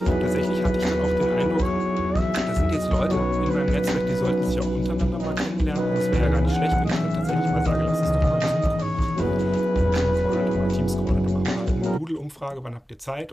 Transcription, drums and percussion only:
0.05 kick, ride, shaker
0.27 shaker
0.43 ride, shaker
0.65 kick, shaker
0.81 finger snap, ride, shaker
0.85 finger snap, snare
1.04 snare, shaker
1.21 ride, shaker
1.40 ride, shaker
1.58 kick, ride, shaker
1.80 shaker
1.96 ride
2.15 kick, ride, shaker
2.20 snare
2.34 finger snap, snare, ride, shaker
2.38 finger snap
2.55 kick, shaker
2.72 ride, shaker
2.91 kick, snare, ride, shaker
3.10 ride, shaker
3.33 shaker
3.46 ride
3.50 shaker
3.68 kick, ride, shaker
3.84 finger snap, ride, shaker
3.88 finger snap, snare
4.08 snare, shaker
4.24 ride, shaker
4.43 ride, shaker
4.61 ride, shaker
4.83 shaker
4.99 kick, ride, shaker
5.20 snare, ride, shaker
5.36 finger snap, snare, ride, shaker
5.41 finger snap
5.58 kick, shaker
5.75 ride, shaker
5.96 snare, ride, shaker
6.13 kick, ride, shaker
6.34 shaker
6.50 ride, shaker
6.71 kick, ride, shaker
6.87 finger snap, ride, shaker
6.91 finger snap, snare
7.10 shaker
7.26 ride, shaker
7.46 ride, shaker
7.64 kick, ride, shaker
7.88 shaker
8.03 ride
8.22 kick, snare, shaker
8.40 finger snap, snare, ride, shaker
8.45 finger snap
8.62 kick, shaker
8.79 open hi-hat, ride, shaker
8.99 kick, snare, shaker
9.18 hi-hat pedal, ride, shaker
9.39 shaker
9.53 ride, shaker
9.75 kick, ride, shaker
9.92 finger snap, ride, shaker
9.96 finger snap, snare
10.15 snare, shaker
10.31 ride, shaker
10.51 ride, shaker
10.70 ride, shaker
10.92 shaker
11.07 kick, ride
11.28 ride, shaker
11.45 finger snap, snare, ride, shaker
11.49 finger snap
11.67 kick, shaker
11.83 ride, shaker

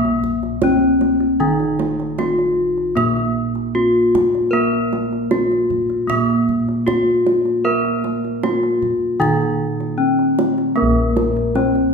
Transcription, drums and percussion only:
0.05 kendang slap
0.24 kendang low
0.43 kendang slap
0.62 kendang high, kendang low
1.01 kendang high
1.20 kendang slap
1.60 kendang slap
1.79 kendang high
2.00 kendang slap
2.18 kendang high
2.39 kendang slap
2.77 kendang slap
2.97 kendang low
3.17 kendang slap
3.55 kendang slap
4.15 kendang high, kendang low
4.35 kendang slap
4.73 kendang slap
4.93 kendang high
5.13 kendang slap
5.31 kendang high
5.52 kendang slap
5.70 kendang low
5.90 kendang slap
6.10 kendang low
6.30 kendang slap
6.49 kendang low
6.68 kendang slap
6.88 kendang high, kendang low
7.27 kendang high
7.45 kendang slap
7.85 kendang slap
8.04 kendang high
8.25 kendang slap
8.43 kendang high
8.63 kendang slap
8.82 kendang low
9.21 kendang low
9.42 kendang slap
9.80 kendang slap
10.19 kendang slap
10.39 kendang high
10.58 kendang slap
11.17 kendang high
11.37 kendang slap
11.55 kendang high
11.75 kendang slap

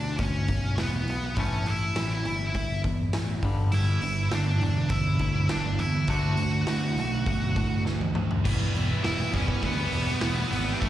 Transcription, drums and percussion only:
0.18 kick, open hi-hat
0.48 kick, open hi-hat
0.78 snare, open hi-hat
1.08 open hi-hat
1.36 kick, open hi-hat
1.66 open hi-hat
1.96 snare, open hi-hat
2.25 open hi-hat
2.55 kick, open hi-hat
2.84 kick, open hi-hat
3.13 snare, open hi-hat
3.43 kick, open hi-hat
3.72 open hi-hat
4.02 open hi-hat
4.31 snare, open hi-hat
4.61 open hi-hat
4.89 kick, open hi-hat
5.19 kick, open hi-hat
5.49 snare, open hi-hat
5.79 open hi-hat
6.07 kick, open hi-hat
6.37 open hi-hat
6.67 snare, open hi-hat
6.97 open hi-hat
7.26 kick, open hi-hat
7.56 kick, open hi-hat
7.86 snare
8.01 high tom
8.15 mid tom
8.31 floor tom
8.45 kick, crash
8.75 open hi-hat
9.04 snare, open hi-hat
9.33 kick, snare, open hi-hat
9.48 kick
9.62 kick, open hi-hat
9.92 open hi-hat
10.21 snare, open hi-hat
10.52 open hi-hat
10.82 kick, open hi-hat

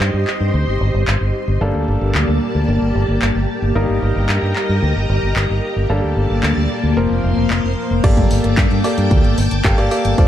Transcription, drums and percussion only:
0.00 clap
0.27 clap
1.08 clap
2.15 clap
3.22 clap
4.29 clap
4.56 clap
5.36 clap
6.43 clap
7.50 clap
8.04 kick, closed hi-hat, crash
8.17 kick, closed hi-hat, high tom
8.31 open hi-hat
8.44 closed hi-hat
8.57 kick, clap, closed hi-hat
8.71 closed hi-hat
8.84 open hi-hat
8.98 closed hi-hat
9.11 kick, closed hi-hat
9.24 closed hi-hat
9.38 open hi-hat
9.51 closed hi-hat
9.65 kick, clap, closed hi-hat
9.78 closed hi-hat
9.91 open hi-hat
10.05 closed hi-hat
10.18 kick, closed hi-hat

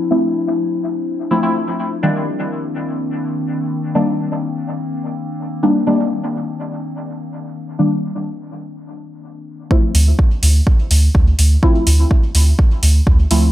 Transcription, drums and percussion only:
9.71 kick
9.95 open hi-hat
10.19 kick
10.43 open hi-hat
10.67 kick
10.91 open hi-hat
11.15 kick
11.39 open hi-hat
11.63 kick
11.87 open hi-hat
12.11 kick
12.35 open hi-hat
12.59 kick
12.83 open hi-hat
13.07 kick
13.31 open hi-hat

